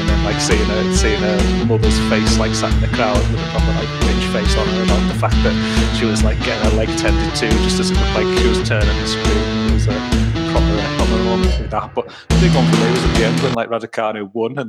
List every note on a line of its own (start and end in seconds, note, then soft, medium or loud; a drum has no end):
0.00 0.30 E3 medium
0.00 0.30 E4 loud
0.08 kick loud
0.08 crash medium
0.30 0.51 D3 medium
0.30 0.52 D4 loud
0.51 0.95 F#3 medium
0.51 0.95 F#4 loud
0.51 kick loud
0.51 snare loud
0.51 crash medium
0.95 1.17 G3 medium
0.95 1.18 G4 loud
0.95 kick loud
0.95 crash medium
1.18 1.60 F#3 medium
1.18 1.62 F#4 medium
1.39 kick loud
1.39 snare loud
1.39 crash medium
1.61 1.79 A2 medium
1.82 2.70 A2 medium
1.82 2.70 A3 loud
1.82 kick loud
1.82 crash medium
2.27 kick loud
2.27 snare loud
2.27 crash medium
2.71 2.89 A2 medium
2.71 kick loud
2.71 crash medium
2.93 3.14 B2 medium
2.93 3.14 B3 medium
3.15 3.33 A2 medium
3.15 kick loud
3.15 snare loud
3.15 crash medium
3.37 3.79 E3 loud
3.37 3.80 E4 loud
3.58 kick loud
3.58 crash medium
3.80 4.01 D3 loud
3.80 4.02 D4 loud
4.01 4.45 F#3 medium
4.01 4.45 F#4 loud
4.01 kick loud
4.01 snare loud
4.01 crash medium
4.45 4.67 G3 medium
4.45 4.67 G4 medium
4.45 kick loud
4.45 crash medium
4.66 5.10 F#3 medium
4.66 5.10 F#4 loud
4.88 kick loud
4.88 snare loud
4.88 crash medium
5.11 5.28 A2 medium
5.31 6.19 A2 medium
5.31 6.19 A3 medium
5.31 kick loud
5.31 crash medium
5.77 kick loud
5.77 snare loud
5.77 crash medium
6.19 6.37 A2 medium
6.19 kick loud
6.19 crash medium
6.41 6.62 B2 medium
6.41 6.63 B3 loud
6.64 6.81 A2 medium
6.64 kick loud
6.64 snare loud
6.64 crash medium
6.86 7.29 E3 loud
6.86 7.30 E4 loud
7.08 kick loud
7.08 crash medium
7.30 7.51 D3 medium
7.30 7.51 D4 loud
7.51 7.95 F#3 medium
7.51 7.96 F#4 loud
7.51 kick loud
7.51 snare loud
7.51 crash medium
7.94 8.16 G3 medium
7.94 8.17 G4 loud
7.94 kick loud
7.94 crash medium
8.17 8.59 F#3 medium
8.17 8.60 F#4 loud
8.37 kick loud
8.37 snare loud
8.37 crash medium
8.60 8.78 A2 medium
8.81 9.68 A2 medium
8.81 9.69 A3 loud
8.81 kick loud
8.81 crash medium
9.25 kick loud
9.25 snare loud
9.25 crash medium
9.68 9.87 A2 medium
9.68 kick loud
9.68 crash medium
9.90 10.12 B2 medium
9.90 10.12 B3 medium
10.12 10.30 A2 medium
10.12 kick loud
10.12 snare loud
10.12 crash medium
10.35 10.76 E3 loud
10.35 10.77 E4 loud
10.56 kick loud
10.56 crash medium
10.76 10.98 D3 loud
10.76 10.99 D4 loud
10.99 11.43 F#3 medium
10.99 11.43 F#4 loud
10.99 kick loud
10.99 snare loud
10.99 crash medium
11.43 kick loud
11.43 crash loud
12.30 12.51 E2 medium
12.30 12.52 B2 loud
12.30 12.54 E3 loud
12.30 kick loud
12.30 snare loud
12.30 crash loud
12.52 12.72 E2 medium
12.52 12.74 B2 medium
12.52 12.75 E3 loud
12.52 ride medium
12.73 12.94 E2 medium
12.73 12.96 B2 medium
12.73 12.97 E3 loud
12.73 snare loud
12.73 ride loud
12.96 13.16 E2 medium
12.96 13.18 B2 medium
12.96 13.19 E3 medium
12.96 ride medium
13.06 kick medium
13.15 13.38 E2 medium
13.15 13.39 B2 loud
13.15 kick loud
13.15 snare loud
13.15 ride loud
13.19 13.40 E3 loud
13.37 13.54 E2 medium
13.37 13.54 B2 medium
13.37 13.54 E3 loud
13.37 ride medium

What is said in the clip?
And then like seeing her seeing her mother's face like sat in the crowd with a proper like bitch face on her about the fact that she was like getting her leg tended to, just as it looked like she was turning the screw. It was a proper a proper moment with that. But the big one for me was at the end when like Raducanu won, and